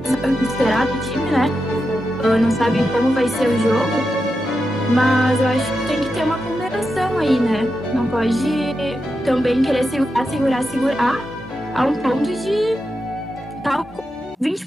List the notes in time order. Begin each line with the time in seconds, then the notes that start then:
0.03 F#1 F#2 A3 D4 G4 A4 B4 D5 A5 B5
0.58 D4 D5 A5
1.13 F#1 F#2 D4 F#4 A4 D5 A5
1.67 D4 D5 A5
2.21 G1 G2 G3 B3 E4 G4 B4 E5 G5 B5
2.76 B3 E5 G5
3.33 G#1 G#2 F3 D4 A4 C#5 D5 F5 C#6
3.90 D4 D5 F5
4.45 G#1 G#2 D4 G#4 B4 D5 F5 B5
5.01 D4 D5 F5
5.56 A1 A2 E3 A3 E4 A4 C#5 E5 C#6
6.13 A3 G4 B4 E5 B5
6.69 F#1 F#2 F#3 A3 D4 F#4 A4 D5 F#5 A5
7.25 A3 D5 F#5
7.81 F#1 F#2 F#3 A3 D4 F#4 D5 F#5
8.42 A3 D5 F#5
9.02 E1 E2 B2 E3 B3 E4 G4 E5 G5
9.63 B3 E5 G5
10.24 A1 A2 E3 C#4 E4 G4 B4 C#5 E5 B5
10.88 C#4 C#5 E5
11.49 A1 A2 E3 C#4 E4 A4 C#5 E5 F#5 A5
12.10 C#4 C#5 E5
12.72 A1 A2 C#4 C#5 E5 F#5
13.35 C#4 C#5 E5 G5
13.93 D2 D3 D4 D5 F#5 A5
14.22 F#4 F#5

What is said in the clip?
não sabe o que esperar do time, né? Não sabe como vai ser o jogo. Mas eu acho que tem que ter uma ponderação aí, né? Não pode também querer segurar, segurar, segurar a um ponto de tal 20